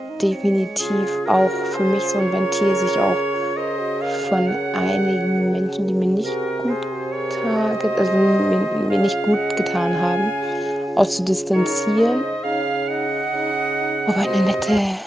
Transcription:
0.00 0.11 C4 medium
0.00 0.33 D#5 medium
0.10 0.34 D#4 medium
0.31 0.58 C4 medium
0.31 0.78 C#5 medium
0.56 0.79 G#3 medium
0.79 6.26 C#3 medium
0.79 1.23 F4 medium
0.79 1.22 G#4 medium
0.79 1.28 G#4 medium
0.79 1.06 G#4 medium
1.05 1.29 F4 medium
1.26 1.74 F#4 medium
1.26 1.53 G#4 medium
1.26 1.75 A#4 medium
1.51 1.73 F4 medium
1.73 2.21 G#4 medium
1.73 1.99 G#4 medium
1.73 2.21 C5 medium
1.98 2.22 F4 medium
2.19 2.45 G#4 soft
2.19 3.55 A#4 medium
2.19 3.58 C#5 medium
2.19 3.58 C#5 loud
2.43 2.65 F4 medium
2.66 2.90 G#4 medium
2.89 3.13 F4 medium
3.12 3.36 G#4 medium
3.34 3.56 F4 medium
3.56 3.81 A#4 medium
3.56 4.03 C5 medium
3.56 4.03 D#5 medium
3.80 4.04 F#4 medium
4.01 4.26 A#4 medium
4.01 4.45 C#5 medium
4.01 4.46 F5 medium
4.01 4.49 F5 medium
4.24 4.47 F#4 medium
4.46 4.71 A#4 soft
4.46 5.77 C#5 medium
4.46 5.80 F#5 loud
4.46 5.78 F#5 medium
4.69 4.94 F#4 soft
4.92 5.16 A#4 soft
5.14 5.36 F#4 medium
5.37 5.60 A#4 medium
5.59 5.84 F#4 medium
5.82 6.05 A#4 medium
6.04 6.25 F#4 soft
6.24 8.63 C3 medium
6.24 6.65 F#4 medium
6.24 6.50 G#4 medium
6.24 6.70 A#4 medium
6.24 6.72 A#4 medium
6.48 6.71 F#4 medium
6.69 7.14 G#4 medium
6.69 6.94 G#4 soft
6.69 7.13 C5 medium
6.69 7.14 C5 medium
6.92 7.13 F#4 medium
7.12 7.37 G#4 soft
7.12 7.58 A#4 medium
7.12 7.58 C#5 medium
7.12 7.59 C#5 medium
7.36 7.60 F#4 medium
7.56 7.81 G#4 soft
7.56 8.88 C5 medium
7.56 8.89 D#5 loud
7.56 8.90 D#5 medium
7.80 8.01 F#4 soft
8.02 8.26 G#4 medium
8.25 8.48 F#4 soft
8.47 8.70 G#4 soft
8.68 8.89 F#4 medium
8.89 11.50 C#3 medium
8.89 9.14 G#4 medium
8.89 9.34 C#5 medium
8.89 9.35 F5 medium
9.12 9.36 F4 medium
9.33 9.57 G#4 medium
9.33 9.79 D#5 medium
9.33 9.78 F#5 medium
9.33 9.79 F#5 medium
9.56 9.77 F4 medium
9.77 10.02 G#4 medium
9.77 11.09 F5 medium
9.77 11.09 G#5 loud
9.77 11.10 G#5 medium
10.01 10.23 F4 medium
10.22 10.45 G#4 soft
10.43 10.65 F4 medium
10.65 10.89 G#4 medium
10.88 11.12 F4 soft
11.11 11.34 G#4 medium
11.33 11.54 F4 medium
11.53 12.33 C#3 medium
11.53 11.71 D#4 medium
11.53 12.01 A#4 medium
11.53 12.00 C#5 medium
11.53 12.01 C#5 medium
11.98 12.16 D#4 medium
11.98 12.45 C5 medium
11.98 12.45 D#5 medium
11.98 12.43 D#5 medium
12.43 13.23 C#3 medium
12.43 12.61 D#4 medium
12.43 12.88 C#5 medium
12.43 12.90 F5 medium
12.43 12.90 F5 loud
12.88 13.06 D#4 soft
12.88 14.21 D#5 loud
12.88 14.25 F#5 loud
12.88 14.23 F#5 medium
13.33 14.13 C#3 medium
13.33 13.50 D#4 medium
13.79 13.95 D#4 medium
14.23 14.78 C3 medium
14.23 14.41 F#4 medium
14.23 14.71 C5 medium
14.23 14.70 D#5 medium
14.68 14.78 F#4 medium
14.68 14.78 C#5 medium
14.68 14.78 F5 medium

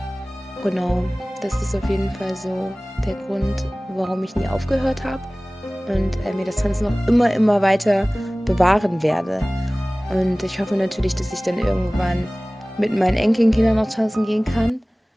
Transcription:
0.00 0.53 C2 loud
0.00 1.81 C2 loud
0.00 0.22 G4 medium
0.00 0.22 G5 loud
0.26 0.85 D#5 medium
0.26 0.85 D#6 medium
0.56 3.08 C4 medium
0.89 1.14 A#1 medium
0.89 1.80 C5 medium
0.89 3.40 C5 medium
0.89 1.80 C6 medium
1.20 3.71 G5 loud
1.52 1.77 A#1 medium
1.52 4.03 D#6 loud
1.83 4.36 C2 loud
1.83 2.09 C2 loud
1.83 2.12 F5 loud
1.83 2.12 F6 medium
2.16 2.44 D#5 medium
2.16 2.44 D#6 medium
2.48 2.76 G4 medium
2.48 2.76 G5 medium
2.76 3.05 F5 medium
2.76 3.06 F6 medium
2.98 3.08 A#1 medium
3.10 4.36 C4 loud
3.41 3.67 C2 medium
3.41 4.36 C5 medium
3.41 3.59 D#5 medium
3.41 3.60 D#6 medium
3.72 4.36 G5 medium
4.04 4.36 D#6 loud
4.36 5.59 F1 loud
4.36 6.89 F2 loud
4.36 4.65 F5 loud
4.36 4.65 F6 medium
4.68 4.96 D#5 medium
4.68 4.97 D#6 medium
4.98 5.27 G4 medium
4.98 5.27 G5 loud
5.31 5.90 D#5 medium
5.31 5.91 D#6 medium
5.63 6.89 C4 loud
5.92 6.20 F1 medium
5.92 6.89 F4 medium
5.92 6.84 C5 medium
5.92 6.84 C6 medium
6.26 6.89 G#4 medium
6.57 6.83 G#1 medium
6.57 6.88 D#5 loud
6.88 9.41 A#1 medium
6.88 7.14 A#1 loud
6.88 7.17 F5 loud
6.88 7.17 F6 medium
7.18 7.48 D#5 medium
7.18 7.48 D#6 medium
7.52 7.81 G4 medium
7.52 7.80 G5 medium
7.82 8.11 F5 medium
7.82 8.12 F6 medium
8.03 8.13 G#1 medium
8.15 9.41 A#3 medium
8.47 8.72 A#1 medium
8.47 9.42 A#4 medium
8.47 8.64 D5 medium
8.47 8.65 D6 medium
8.79 9.42 G#5 loud
9.10 9.41 D6 medium
9.41 11.92 C2 loud
9.41 10.64 C2 loud
9.41 9.69 F5 loud
9.41 9.70 F6 medium
9.72 10.01 D#5 medium
9.72 10.01 D#6 medium
10.04 10.33 G4 medium
10.04 10.32 G5 loud
10.36 10.96 D#5 medium
10.36 10.96 D#6 medium
10.67 13.19 C4 medium
10.99 11.25 A#1 medium
10.99 11.90 C5 medium
10.99 13.50 C5 medium
10.99 11.91 C6 medium
11.31 13.81 G5 medium
11.62 11.88 A#1 medium
11.62 14.13 D#6 loud
11.93 14.46 C2 loud
11.93 12.20 C2 loud
11.93 12.22 F5 loud
11.93 12.23 F6 medium
12.27 12.54 D#5 medium
12.27 12.55 D#6 medium
12.59 12.87 G4 medium
12.59 12.86 G5 medium
12.86 13.16 F5 medium
12.86 13.16 F6 medium
13.08 13.18 A#1 medium
13.20 14.47 C4 medium
13.52 13.78 C2 medium
13.52 14.47 C5 medium
13.52 13.70 D#5 medium
13.52 13.70 D#6 medium
13.83 14.46 G5 medium
14.14 14.46 D#6 loud
14.47 14.70 F1 loud
14.47 14.70 F2 loud
14.47 14.70 F5 loud
14.47 14.70 F6 medium

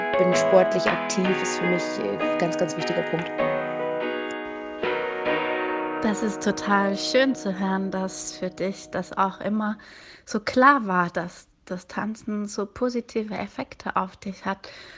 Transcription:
0.00 0.32 G#3 medium
0.00 0.31 B3 medium
0.00 0.31 E4 medium
0.00 0.30 G#4 medium
0.13 0.51 C#5 medium
0.13 kick medium
0.32 0.88 E3 medium
0.32 0.85 G#3 medium
0.32 0.87 B3 medium
0.32 0.87 E4 medium
0.32 0.87 G#4 medium
0.51 0.68 B4 medium
0.87 1.24 G#3 medium
0.87 1.24 B3 medium
0.87 1.25 E4 medium
0.87 1.25 G#4 medium
0.87 clap medium
1.24 3.40 D#3 medium
1.24 2.22 F#3 medium
1.24 2.22 B3 medium
1.24 2.20 D#4 medium
1.24 2.18 G#4 medium
1.24 kick medium
1.63 1.99 G#4 medium
2.19 2.79 B3 soft
2.19 2.79 D#4 soft
2.19 2.78 G#4 soft
2.19 2.75 D#5 medium
2.78 3.38 F#3 medium
2.78 3.38 B3 medium
2.78 3.38 D#4 medium
2.78 3.37 G#4 medium
3.19 kick medium
3.38 4.01 D#3 medium
3.38 3.99 F#3 medium
3.38 4.00 B3 medium
3.38 4.00 D#4 medium
3.38 4.00 G#4 medium
3.38 3.58 C#5 medium
3.79 4.18 B4 medium
4.00 4.84 F#3 soft
4.00 4.86 B3 medium
4.00 4.87 D#4 medium
4.00 4.85 G#4 medium
4.82 5.25 B2 medium
4.82 5.26 D#3 medium
4.82 5.28 F#3 medium
4.82 5.28 C#4 medium
4.82 5.07 B4 medium
4.82 kick medium
4.82 snare medium
4.87 5.30 D#4 medium
4.87 5.28 A#4 medium
5.25 9.74 B2 medium
5.25 9.74 D#3 medium
5.25 9.75 F#3 medium
5.25 7.35 B4 medium
5.25 kick medium
5.25 crash medium
5.29 9.76 C#4 medium
5.29 9.76 D#4 medium
5.29 9.77 A#4 medium

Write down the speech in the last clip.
bin sportlich aktiv, ist für mich äh, ganz, ganz wichtiger Punkt. Das ist total schön zu hören, dass für dich das auch immer so klar war, dass das Tanzen so positive Effekte auf dich hat,